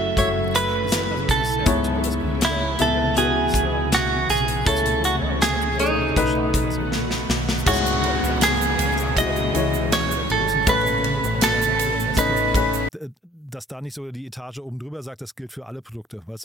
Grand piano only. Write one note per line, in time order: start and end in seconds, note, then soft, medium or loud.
0.00 1.69 C#3 medium
0.00 0.16 A3 medium
0.00 0.17 F#4 medium
0.00 0.18 E5 medium
0.16 1.59 A3 medium
0.16 1.60 F#4 medium
0.16 1.60 E5 medium
1.66 2.75 G#2 medium
1.66 2.73 B3 medium
1.66 2.73 E4 medium
1.66 2.74 C#5 medium
2.79 3.15 B3 medium
2.79 3.15 E4 medium
2.79 3.15 E5 medium
3.16 4.59 B3 medium
3.16 4.59 E4 medium
3.16 4.60 F#4 medium
4.66 5.75 C#3 medium
4.66 5.73 A3 medium
4.66 5.74 E4 medium
4.66 5.74 C#5 medium
5.79 6.14 A3 medium
5.79 6.15 G#4 medium
5.79 6.15 C#5 medium
6.16 7.59 A3 medium
6.16 7.59 D#4 medium
6.16 7.59 B4 medium
7.66 8.75 G#2 medium
7.66 9.09 G#3 medium
7.66 9.09 E4 medium
7.66 9.10 C#5 medium
9.18 9.53 G#3 medium
9.18 9.53 E4 medium
9.18 9.53 F#4 medium
9.54 10.61 E3 medium
9.54 10.61 E4 medium
9.54 10.62 C#5 medium
10.67 12.09 A3 medium
10.67 12.10 C#4 medium
10.67 12.10 B4 medium
12.17 12.52 A3 medium
12.17 12.53 C#4 medium
12.17 12.53 D#4 medium
12.55 12.89 A3 medium
12.55 12.89 C#4 medium
12.55 12.89 B4 medium